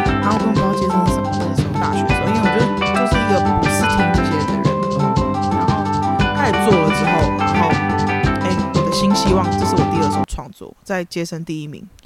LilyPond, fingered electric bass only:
\new Staff \with { instrumentName = "Fingered electric bass" } { \clef bass \time 12/8 \key g \major \tempo 4. = 117 g,4 g8 g4. g,4. g,4. | g,4 g8 g4. g,4. g,4. | g,4 g8 g4. g,4. g,4. | g,4 g8 g4. g,4. g,4. |
g,4 g8 g4. g,4. g,4. | }